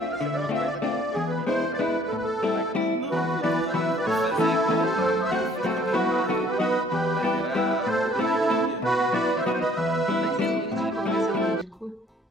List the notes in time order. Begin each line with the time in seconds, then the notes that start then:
Already playing: E5
0.12 F5
0.19 D3 E5
0.34 D5
0.49 A3 C4 D4 F4
0.54 E5
0.67 D5
0.82 A3 C4 D4 F4 D5
1.14 E2 G#4
1.28 B4
1.47 G#3 B3 D4 E4 C5
1.74 D5
1.78 G#3 B3 D4 E4 B4
2.03 B4
2.08 A2 A4
2.17 B4
2.24 A4
2.43 G3 A3 C4 E4
2.75 G3 A3 C4 E4
3.10 E2 F#4 B4
3.42 E3 F#3 B3 E4 B4 D5
3.67 C5 E5
3.74 E3 F#3 B3 E4 B4 E5
3.97 B4 D5
4.05 A2 A4 C#5
4.29 G4 B4
4.37 E3 A3 B3 C#4 E4 A4
4.68 E3 A3 B3 C#4
4.82 A4 C5
4.98 F#2
5.23 C5 E5
5.29 F#3 A3 C4 F#4 F#5
5.33 C5
5.55 B4 D5
5.63 F#3 A3 C4 F#4 A4 C5
5.91 F#3 B3 E4 F#4 B4
6.25 F#4 A4
6.29 F#3 B3 D#4 F#4
6.48 G4 B4
6.58 F#3 B3 D#4 F#4 B4 D#5
6.88 E2 G4 B4
7.20 G3 B3 E4 B4 D5
7.25 G4
7.47 C5 E5
7.54 G3 B3 E4 G4 B4 E5
7.79 B4 D5
7.87 A2 A4 C5
8.10 G4 B4
8.19 A3 C4 E4 A4
8.50 A3 C4 E4 A4
8.82 B2 F#4 B4
9.13 F#3 B3 E4 F#4 B4 D5
9.36 C5 E5
9.45 F#3 B3 D#4 F#4 B4 D#5
9.53 C5
9.60 B4 D#5
9.76 E2 B4 E5
10.08 G3 B3 D4 E4
10.39 G3 B3 D4 E4
10.72 A2 C4
10.76 E4
10.90 E4 G4
11.05 G3 A3 C4 E4 A4
11.28 G4 B4
11.34 G3 A3 C4 E4
11.40 A4 C5
11.55 G4 B4